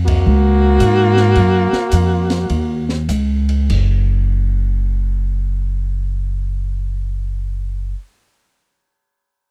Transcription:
0.00 0.24 F2 medium
0.05 3.05 A#3 medium
0.05 3.04 F#4 medium
0.05 kick medium
0.05 ride medium
0.26 0.79 C#2 medium
0.80 1.34 G#2 medium
0.80 hi-hat pedal medium
0.80 ride medium
1.17 snare soft
1.35 1.71 F#2 medium
1.35 ride medium
1.73 muted upright bass stroke soft
1.73 snare soft
1.91 2.48 F2 medium
1.91 hi-hat pedal medium
1.91 ride medium
2.30 snare medium
2.30 ride soft
2.50 3.08 D#2 medium
2.50 ride medium
2.89 snare soft
3.09 3.68 C#2 medium
3.09 hi-hat pedal medium
3.09 ride medium
3.49 ride soft
3.70 7.93 F#1 medium
3.70 kick soft
3.70 crash medium

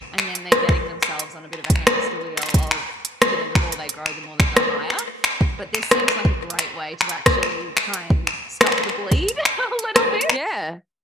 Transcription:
0.18 finger snap medium
0.35 closed hi-hat soft
0.52 cross-stick loud
0.52 closed hi-hat medium
0.69 finger snap soft
0.69 kick loud
1.03 finger snap medium
1.03 closed hi-hat soft
1.19 closed hi-hat medium
1.53 finger snap soft
1.64 finger snap soft
1.70 kick loud
1.70 closed hi-hat soft
1.76 finger snap soft
1.87 finger snap medium
1.87 cross-stick loud
1.87 closed hi-hat medium
2.37 finger snap soft
2.37 closed hi-hat soft
2.42 finger snap soft
2.42 closed hi-hat soft
2.46 finger snap soft
2.46 closed hi-hat soft
2.50 closed hi-hat soft
2.54 kick loud
2.54 closed hi-hat medium
2.59 closed hi-hat soft
2.63 closed hi-hat soft
2.67 closed hi-hat soft
2.71 finger snap medium
3.05 closed hi-hat soft
3.22 finger snap medium
3.22 cross-stick loud
3.22 closed hi-hat medium
3.55 finger snap medium
3.55 kick loud
3.72 closed hi-hat soft
3.89 closed hi-hat medium
4.06 finger snap soft
4.40 finger snap medium
4.40 kick loud
4.40 closed hi-hat soft
4.57 cross-stick loud
4.57 closed hi-hat medium
4.90 finger snap medium
4.99 closed hi-hat soft
5.24 finger snap medium
5.24 closed hi-hat medium
5.41 kick medium
5.75 finger snap soft
5.75 closed hi-hat soft
5.83 finger snap soft
5.91 finger snap soft
5.91 cross-stick loud
5.91 closed hi-hat medium
6.00 finger snap soft
6.08 finger snap medium
6.25 kick loud
6.50 closed hi-hat medium
6.59 finger snap medium
6.59 closed hi-hat medium
7.01 finger snap medium
7.09 closed hi-hat medium
7.26 kick loud
7.26 cross-stick loud
7.26 closed hi-hat medium
7.43 finger snap medium
7.77 finger snap medium
7.77 closed hi-hat medium
7.94 closed hi-hat medium
8.10 kick loud
8.27 finger snap medium
8.61 finger snap medium
8.61 cross-stick loud
8.61 closed hi-hat medium
8.67 finger snap medium
8.72 finger snap medium
8.78 finger snap soft
8.84 finger snap soft
8.89 finger snap soft
9.11 kick loud
9.11 closed hi-hat medium
9.28 closed hi-hat medium
9.45 finger snap medium
9.45 closed hi-hat soft
9.79 closed hi-hat medium
9.96 finger snap medium
9.96 cross-stick loud
9.96 closed hi-hat medium
10.21 closed hi-hat medium
10.29 finger snap medium

